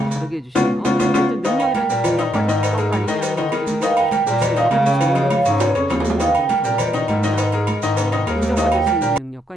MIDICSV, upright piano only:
0, 0, Header, 1, 2, 480
1, 0, Start_track
1, 0, Key_signature, -3, "major"
1, 0, Tempo, 296736
1, 422, Time_signature, 4, 2, 24, 8
1, 14848, End_track
2, 0, Start_track
2, 0, Title_t, "Upright piano"
2, 0, Program_c, 0, 0
2, 892, Note_on_c, 0, 59, 107
2, 895, Note_on_c, 0, 65, 100
2, 898, Note_on_c, 0, 61, 94
2, 1049, Note_off_c, 0, 59, 0
2, 1051, Note_off_c, 0, 65, 0
2, 1053, Note_off_c, 0, 61, 0
2, 1371, Note_on_c, 0, 59, 89
2, 1374, Note_on_c, 0, 61, 97
2, 1377, Note_on_c, 0, 65, 92
2, 1529, Note_off_c, 0, 59, 0
2, 1530, Note_off_c, 0, 61, 0
2, 1532, Note_off_c, 0, 65, 0
2, 1609, Note_on_c, 0, 65, 93
2, 1610, Note_on_c, 0, 59, 89
2, 1611, Note_on_c, 0, 61, 96
2, 1767, Note_off_c, 0, 65, 0
2, 1768, Note_off_c, 0, 59, 0
2, 1768, Note_off_c, 0, 61, 0
2, 1842, Note_on_c, 0, 59, 107
2, 1845, Note_on_c, 0, 61, 100
2, 1846, Note_on_c, 0, 65, 102
2, 2003, Note_off_c, 0, 59, 0
2, 2005, Note_off_c, 0, 61, 0
2, 2005, Note_off_c, 0, 65, 0
2, 2339, Note_on_c, 0, 63, 90
2, 2340, Note_on_c, 0, 51, 91
2, 2347, Note_on_c, 0, 75, 90
2, 2733, Note_off_c, 0, 63, 0
2, 2734, Note_off_c, 0, 51, 0
2, 2738, Note_off_c, 0, 75, 0
2, 2825, Note_on_c, 0, 55, 81
2, 2825, Note_on_c, 0, 67, 76
2, 2828, Note_on_c, 0, 70, 84
2, 3019, Note_off_c, 0, 67, 0
2, 3020, Note_off_c, 0, 55, 0
2, 3022, Note_off_c, 0, 70, 0
2, 3068, Note_on_c, 0, 55, 89
2, 3071, Note_on_c, 0, 67, 88
2, 3077, Note_on_c, 0, 70, 81
2, 3458, Note_off_c, 0, 55, 0
2, 3460, Note_off_c, 0, 67, 0
2, 3463, Note_off_c, 0, 70, 0
2, 3534, Note_on_c, 0, 51, 84
2, 3536, Note_on_c, 0, 63, 89
2, 3542, Note_on_c, 0, 75, 81
2, 3733, Note_off_c, 0, 51, 0
2, 3734, Note_off_c, 0, 63, 0
2, 3738, Note_off_c, 0, 75, 0
2, 3772, Note_on_c, 0, 55, 77
2, 3775, Note_on_c, 0, 67, 85
2, 3781, Note_on_c, 0, 70, 79
2, 3972, Note_off_c, 0, 55, 0
2, 3974, Note_off_c, 0, 67, 0
2, 3977, Note_off_c, 0, 70, 0
2, 4013, Note_on_c, 0, 51, 106
2, 4020, Note_on_c, 0, 75, 99
2, 4022, Note_on_c, 0, 63, 94
2, 4409, Note_off_c, 0, 51, 0
2, 4413, Note_off_c, 0, 75, 0
2, 4414, Note_off_c, 0, 63, 0
2, 4490, Note_on_c, 0, 56, 82
2, 4498, Note_on_c, 0, 68, 83
2, 4502, Note_on_c, 0, 70, 81
2, 4887, Note_off_c, 0, 56, 0
2, 4892, Note_off_c, 0, 68, 0
2, 4894, Note_off_c, 0, 70, 0
2, 4977, Note_on_c, 0, 51, 102
2, 4986, Note_on_c, 0, 75, 100
2, 4989, Note_on_c, 0, 63, 98
2, 5371, Note_off_c, 0, 51, 0
2, 5377, Note_off_c, 0, 75, 0
2, 5378, Note_off_c, 0, 63, 0
2, 5461, Note_on_c, 0, 51, 92
2, 5468, Note_on_c, 0, 75, 88
2, 5469, Note_on_c, 0, 63, 86
2, 5657, Note_off_c, 0, 51, 0
2, 5661, Note_off_c, 0, 75, 0
2, 5662, Note_off_c, 0, 63, 0
2, 5704, Note_on_c, 0, 68, 83
2, 5706, Note_on_c, 0, 56, 82
2, 5709, Note_on_c, 0, 70, 70
2, 6096, Note_off_c, 0, 68, 0
2, 6097, Note_off_c, 0, 56, 0
2, 6099, Note_off_c, 0, 70, 0
2, 6190, Note_on_c, 0, 63, 83
2, 6192, Note_on_c, 0, 51, 85
2, 6197, Note_on_c, 0, 75, 91
2, 6579, Note_off_c, 0, 63, 0
2, 6580, Note_off_c, 0, 51, 0
2, 6583, Note_off_c, 0, 75, 0
2, 6654, Note_on_c, 0, 55, 77
2, 6662, Note_on_c, 0, 67, 80
2, 6665, Note_on_c, 0, 70, 79
2, 6853, Note_off_c, 0, 55, 0
2, 6857, Note_off_c, 0, 67, 0
2, 6859, Note_off_c, 0, 70, 0
2, 6900, Note_on_c, 0, 55, 91
2, 6904, Note_on_c, 0, 67, 93
2, 6905, Note_on_c, 0, 70, 85
2, 7293, Note_off_c, 0, 55, 0
2, 7296, Note_off_c, 0, 67, 0
2, 7296, Note_off_c, 0, 70, 0
2, 7383, Note_on_c, 0, 51, 82
2, 7389, Note_on_c, 0, 63, 92
2, 7396, Note_on_c, 0, 75, 89
2, 7579, Note_off_c, 0, 51, 0
2, 7582, Note_off_c, 0, 63, 0
2, 7586, Note_off_c, 0, 75, 0
2, 7623, Note_on_c, 0, 55, 72
2, 7625, Note_on_c, 0, 67, 78
2, 7628, Note_on_c, 0, 70, 86
2, 7818, Note_off_c, 0, 55, 0
2, 7820, Note_off_c, 0, 67, 0
2, 7822, Note_off_c, 0, 70, 0
2, 7861, Note_on_c, 0, 49, 99
2, 7862, Note_on_c, 0, 61, 94
2, 7863, Note_on_c, 0, 73, 88
2, 8254, Note_off_c, 0, 49, 0
2, 8255, Note_off_c, 0, 61, 0
2, 8255, Note_off_c, 0, 73, 0
2, 8330, Note_on_c, 0, 53, 80
2, 8340, Note_on_c, 0, 65, 81
2, 8345, Note_on_c, 0, 68, 79
2, 8728, Note_off_c, 0, 53, 0
2, 8734, Note_off_c, 0, 65, 0
2, 8737, Note_off_c, 0, 68, 0
2, 8822, Note_on_c, 0, 49, 95
2, 8823, Note_on_c, 0, 61, 88
2, 8828, Note_on_c, 0, 73, 93
2, 9215, Note_off_c, 0, 49, 0
2, 9215, Note_off_c, 0, 61, 0
2, 9219, Note_off_c, 0, 73, 0
2, 9299, Note_on_c, 0, 49, 89
2, 9301, Note_on_c, 0, 61, 91
2, 9302, Note_on_c, 0, 73, 87
2, 9496, Note_off_c, 0, 49, 0
2, 9498, Note_off_c, 0, 61, 0
2, 9498, Note_off_c, 0, 73, 0
2, 9549, Note_on_c, 0, 53, 70
2, 9553, Note_on_c, 0, 65, 74
2, 9556, Note_on_c, 0, 68, 72
2, 9939, Note_off_c, 0, 53, 0
2, 9942, Note_off_c, 0, 65, 0
2, 9943, Note_off_c, 0, 68, 0
2, 10030, Note_on_c, 0, 51, 83
2, 10036, Note_on_c, 0, 75, 81
2, 10038, Note_on_c, 0, 63, 81
2, 10420, Note_off_c, 0, 51, 0
2, 10423, Note_off_c, 0, 75, 0
2, 10424, Note_off_c, 0, 63, 0
2, 10507, Note_on_c, 0, 55, 78
2, 10510, Note_on_c, 0, 67, 71
2, 10516, Note_on_c, 0, 70, 77
2, 10701, Note_off_c, 0, 55, 0
2, 10703, Note_off_c, 0, 67, 0
2, 10707, Note_off_c, 0, 70, 0
2, 10742, Note_on_c, 0, 55, 81
2, 10747, Note_on_c, 0, 67, 90
2, 10757, Note_on_c, 0, 70, 93
2, 11136, Note_off_c, 0, 55, 0
2, 11138, Note_off_c, 0, 67, 0
2, 11144, Note_off_c, 0, 70, 0
2, 11222, Note_on_c, 0, 51, 97
2, 11226, Note_on_c, 0, 63, 96
2, 11238, Note_on_c, 0, 75, 78
2, 11419, Note_off_c, 0, 51, 0
2, 11421, Note_off_c, 0, 63, 0
2, 11428, Note_off_c, 0, 75, 0
2, 11477, Note_on_c, 0, 55, 80
2, 11482, Note_on_c, 0, 67, 77
2, 11483, Note_on_c, 0, 70, 73
2, 11667, Note_off_c, 0, 55, 0
2, 11670, Note_off_c, 0, 67, 0
2, 11671, Note_off_c, 0, 70, 0
2, 11706, Note_on_c, 0, 51, 97
2, 11709, Note_on_c, 0, 63, 100
2, 11713, Note_on_c, 0, 75, 101
2, 12098, Note_off_c, 0, 51, 0
2, 12100, Note_off_c, 0, 63, 0
2, 12102, Note_off_c, 0, 75, 0
2, 12185, Note_on_c, 0, 56, 75
2, 12189, Note_on_c, 0, 68, 82
2, 12194, Note_on_c, 0, 70, 81
2, 12577, Note_off_c, 0, 56, 0
2, 12579, Note_off_c, 0, 68, 0
2, 12582, Note_off_c, 0, 70, 0
2, 12660, Note_on_c, 0, 51, 99
2, 12668, Note_on_c, 0, 63, 100
2, 12672, Note_on_c, 0, 75, 99
2, 13054, Note_off_c, 0, 51, 0
2, 13059, Note_off_c, 0, 63, 0
2, 13061, Note_off_c, 0, 75, 0
2, 13142, Note_on_c, 0, 51, 88
2, 13147, Note_on_c, 0, 75, 92
2, 13150, Note_on_c, 0, 63, 88
2, 13338, Note_off_c, 0, 51, 0
2, 13342, Note_off_c, 0, 75, 0
2, 13343, Note_off_c, 0, 63, 0
2, 13382, Note_on_c, 0, 56, 79
2, 13388, Note_on_c, 0, 68, 84
2, 13392, Note_on_c, 0, 70, 84
2, 13775, Note_off_c, 0, 56, 0
2, 13779, Note_off_c, 0, 68, 0
2, 13781, Note_off_c, 0, 70, 0
2, 13867, Note_on_c, 0, 51, 87
2, 13869, Note_on_c, 0, 63, 91
2, 13878, Note_on_c, 0, 75, 87
2, 14258, Note_off_c, 0, 51, 0
2, 14260, Note_off_c, 0, 63, 0
2, 14265, Note_off_c, 0, 75, 0
2, 14336, Note_on_c, 0, 55, 79
2, 14341, Note_on_c, 0, 67, 77
2, 14345, Note_on_c, 0, 70, 80
2, 14535, Note_off_c, 0, 55, 0
2, 14538, Note_off_c, 0, 67, 0
2, 14540, Note_off_c, 0, 70, 0
2, 14578, Note_on_c, 0, 55, 84
2, 14585, Note_on_c, 0, 67, 93
2, 14591, Note_on_c, 0, 70, 97
2, 14848, Note_off_c, 0, 55, 0
2, 14848, Note_off_c, 0, 67, 0
2, 14848, Note_off_c, 0, 70, 0
2, 14848, End_track
0, 0, End_of_file